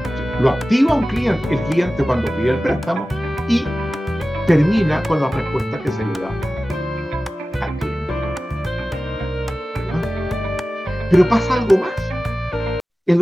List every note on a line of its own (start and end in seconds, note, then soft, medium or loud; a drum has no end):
0.04 0.27 B1 medium
0.04 1.02 G3 medium
0.04 1.03 B3 medium
0.04 0.13 B3 medium
0.04 1.03 D#4 medium
0.04 1.03 A4 medium
0.04 0.63 B4 medium
0.04 cajon bass loud
0.19 muted clean electric guitar stroke soft
0.32 0.66 B1 medium
0.32 0.41 B3 medium
0.32 cajon slap soft
0.47 cajon slap soft
0.60 1.05 A4 medium
0.60 muted clean electric guitar stroke soft
0.60 cajon slap loud
0.88 1.18 A1 medium
0.88 0.96 D#4 medium
0.88 cajon bass medium
1.02 1.10 B3 medium
1.02 1.46 F#4 medium
1.16 1.38 G1 medium
1.16 cajon bass medium
1.30 1.38 A3 medium
1.43 1.66 A1 medium
1.43 2.16 G3 medium
1.43 2.17 B3 medium
1.43 2.17 D#4 medium
1.43 2.17 A4 medium
1.43 2.02 C#5 medium
1.43 muted clean electric guitar stroke soft
1.43 cajon bass medium
1.58 1.65 F#3 medium
1.72 muted clean electric guitar stroke soft
1.72 cajon slap loud
1.85 1.96 A1 medium
1.99 2.12 C#2 medium
1.99 2.07 F#3 medium
1.99 2.84 B4 medium
2.12 2.23 D#2 medium
2.12 2.21 A3 medium
2.25 2.60 E2 medium
2.25 3.24 G3 medium
2.25 3.24 D4 medium
2.25 3.24 E4 medium
2.25 2.34 E4 medium
2.25 3.25 B4 medium
2.25 cajon bass loud
2.54 muted clean electric guitar stroke soft
2.54 cajon slap soft
2.68 2.79 D2 medium
2.68 2.76 G4 medium
2.68 cajon slap soft
2.83 cajon slap medium
2.96 3.04 E4 medium
3.10 3.32 D2 medium
3.10 3.62 G4 medium
3.10 muted clean electric guitar stroke soft
3.10 cajon bass medium
3.23 3.31 D4 medium
3.37 3.60 E2 medium
3.37 3.45 B3 medium
3.37 cajon bass medium
3.64 3.87 D2 medium
3.64 4.38 G3 medium
3.64 4.38 D4 medium
3.64 4.39 E4 medium
3.64 4.23 G4 medium
3.64 4.39 B4 medium
3.64 muted clean electric guitar stroke soft
3.64 cajon slap soft
3.79 3.87 B3 medium
3.93 4.01 D4 medium
3.93 cajon slap loud
4.07 4.18 E2 medium
4.07 cajon bass medium
4.20 4.35 F1 medium
4.20 4.64 C#5 loud
4.20 muted clean electric guitar stroke soft
4.20 cajon bass medium
4.35 4.46 G1 medium
4.35 4.43 E4 medium
4.47 4.71 A1 medium
4.47 5.46 G3 medium
4.47 4.56 A3 medium
4.47 5.46 C#4 medium
4.47 5.46 F4 medium
4.47 5.46 A4 medium
4.47 cajon bass loud
4.63 5.06 C5 loud
4.63 muted clean electric guitar stroke soft
4.76 5.09 A1 medium
4.76 4.84 C4 medium
4.76 cajon slap soft
4.91 cajon slap soft
5.04 5.32 C#5 loud
5.04 muted clean electric guitar stroke soft
5.04 cajon slap loud
5.32 5.54 A1 medium
5.32 5.40 C#4 medium
5.32 5.82 A4 loud
5.32 cajon bass medium
5.46 5.54 C4 medium
5.60 5.70 A2 medium
5.60 cajon bass medium
5.73 5.81 A3 medium
5.80 5.88 F#4 medium
5.87 5.98 A2 medium
5.87 6.60 G3 medium
5.87 6.61 C#4 medium
5.87 6.61 F4 medium
5.87 6.45 G4 medium
5.87 6.61 A4 medium
5.87 muted clean electric guitar stroke soft
5.87 cajon bass medium
6.01 6.12 A2 medium
6.01 6.09 G3 medium
6.15 muted clean electric guitar stroke soft
6.15 cajon slap loud
6.29 6.40 A1 medium
6.42 6.54 A#1 medium
6.42 6.50 G3 medium
6.42 6.65 C#5 medium
6.42 cajon bass medium
6.56 6.70 C2 medium
6.56 6.65 A3 medium
6.56 cajon slap soft
6.64 6.72 B4 medium
6.69 7.03 D2 loud
6.69 7.68 F3 medium
6.69 7.68 D4 medium
6.69 6.78 D4 medium
6.69 7.68 E4 medium
6.69 7.68 C5 medium
6.69 7.27 C5 medium
6.69 cajon bass loud
6.98 muted clean electric guitar stroke soft
6.98 cajon slap soft
7.12 7.23 C2 medium
7.12 7.20 E4 medium
7.12 cajon slap soft
7.26 cajon slap medium
7.40 7.48 D4 medium
7.53 7.75 C2 medium
7.53 7.67 B4 medium
7.53 muted clean electric guitar stroke soft
7.53 cajon bass medium
7.67 7.75 C4 medium
7.81 8.03 D2 medium
7.81 7.89 A3 medium
7.81 8.12 A4 medium
7.81 cajon bass loud
8.08 8.31 C2 medium
8.08 8.82 F3 medium
8.08 8.82 D4 medium
8.08 8.82 E4 medium
8.08 8.83 C5 medium
8.08 8.65 D5 medium
8.08 muted clean electric guitar stroke soft
8.08 cajon slap soft
8.23 8.31 A3 medium
8.36 8.44 C4 medium
8.36 cajon slap loud
8.50 8.61 D2 medium
8.50 cajon bass medium
8.65 8.79 A1 medium
8.65 8.94 C5 medium
8.65 muted clean electric guitar stroke soft
8.65 cajon bass loud
8.78 8.89 B1 medium
8.78 8.86 D4 medium
8.92 9.14 C2 medium
8.92 9.90 A#3 medium
8.92 9.01 C4 medium
8.92 9.90 D4 medium
8.92 9.90 D#4 medium
8.92 9.51 A#4 medium
8.92 9.90 C5 medium
8.92 cajon bass loud
9.06 muted clean electric guitar stroke soft
9.19 9.53 C2 medium
9.19 9.28 A#3 medium
9.19 cajon slap soft
9.34 cajon slap soft
9.48 9.92 A4 medium
9.48 muted clean electric guitar stroke soft
9.48 cajon slap medium
9.75 9.98 A#1 medium
9.75 9.83 D4 medium
9.75 cajon bass medium
9.89 9.97 A#3 medium
9.89 10.34 G4 medium
10.02 10.25 F1 loud
10.02 10.27 A3 medium
10.02 10.27 D#4 medium
10.02 10.27 G4 medium
10.02 10.28 D5 medium
10.02 cajon bass medium
10.17 10.25 A3 medium
10.30 10.53 G1 medium
10.30 11.04 A3 medium
10.30 11.04 D#4 medium
10.30 11.04 G4 medium
10.30 11.04 D5 medium
10.30 10.89 D5 loud
10.30 muted clean electric guitar stroke soft
10.30 cajon bass medium
10.44 10.52 G3 medium
10.58 muted clean electric guitar stroke soft
10.58 cajon slap loud
10.86 11.08 G1 medium
10.86 10.94 G3 medium
10.86 11.14 C5 medium
11.00 11.08 A3 medium
11.13 11.56 A#1 loud
11.13 12.11 A#3 medium
11.13 11.22 A#3 medium
11.13 12.12 D4 medium
11.13 11.72 A#4 loud
11.13 12.12 C5 medium
11.13 12.12 A5 medium
11.13 cajon bass loud
11.42 muted clean electric guitar stroke soft
11.42 cajon slap soft
11.56 11.67 A1 medium
11.56 11.64 E4 medium
11.56 cajon slap soft
11.70 12.13 C5 loud
11.70 cajon slap loud
11.83 11.91 D4 medium
11.97 12.19 A1 medium
11.97 muted clean electric guitar stroke soft
11.97 cajon bass medium
12.10 12.19 C4 medium
12.10 12.54 D5 loud
12.25 12.47 A#1 medium
12.25 12.33 A#3 medium
12.25 cajon bass medium
12.52 12.74 A1 medium
12.52 12.80 A#3 medium
12.52 12.80 D4 medium
12.52 12.80 A#4 loud
12.52 12.59 A#4 medium
12.52 12.80 A5 medium
12.52 muted clean electric guitar stroke soft
12.52 cajon slap soft
12.60 12.80 C5 medium
12.66 12.74 A#3 medium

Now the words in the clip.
Lo activa un cliente, el cliente cuando pide el préstamo y termina con la respuesta que se le da al cliente. ¿Verdad? Pero pasa algo más. El